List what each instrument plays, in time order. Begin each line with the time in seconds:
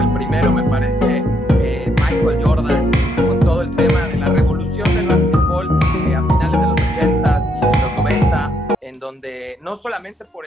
Already playing: fm bass G#1, synth pluck F#3 B3 G#4, ambient pad G#3 F#4 B4, synth bell G#5
0.30 fm bass G#1
0.42 synth pluck F#3 B3 G#4
0.67 fm bass G#1
1.01 synth pluck F#3 B3 G#4
1.26 fm bass A1
1.49 fm bass A#1, synth pluck F3 C#4 A#4, ambient pad A#3 C#4 F4, kick
1.86 fm bass A#1
1.97 finger snap, kick
2.10 synth pluck F3 C#4 A#4
2.22 fm bass A#1
2.46 kick
2.58 fm bass A#1
2.69 synth pluck F3 C#4 G#4
2.93 finger snap, kick
3.17 fm bass F#1, synth pluck F#3 C#4 A#4, ambient pad F#3 A#4
3.42 fm bass F#1, kick
3.78 fm bass F#1, synth pluck F#3 C#4 A#4
3.89 finger snap, kick
4.14 fm bass F#1
4.26 synth pluck F#3 C#4 A#4
4.38 kick
4.50 fm bass F#1
4.85 synth pluck F#3 C#4 F4, finger snap, kick
5.09 fm bass D#2, ambient pad D#3 A#3 F#4, synth pluck F#3 D#4 A#4
5.34 fm bass D#2, synth bell D#6, kick
5.70 fm bass D#2
5.81 synth bell C#6, finger snap, kick
5.94 synth pluck F#3 D#4 F#4
6.06 fm bass D#2
6.30 synth bell A#5, kick
6.42 fm bass D#2
6.53 synth pluck F#3 D#4 A#4, synth bell G#5
6.77 finger snap, kick
7.01 fm bass A#1, synth pluck F#3 D#4 A#4
7.25 fm bass G#1, ambient pad G#3, synth bell F#5, kick
7.62 fm bass G#1, synth pluck G#3 F#4 B4, synth bell G#5
7.73 finger snap, kick
7.98 fm bass G#1, synth bell F#5
8.10 synth pluck G#3 F#4 A#4, finger snap
8.22 fm bass F#1, synth bell G#5, kick
8.35 fm bass F#1
8.69 synth pluck G#3 F#4 A#4, synth bell G#5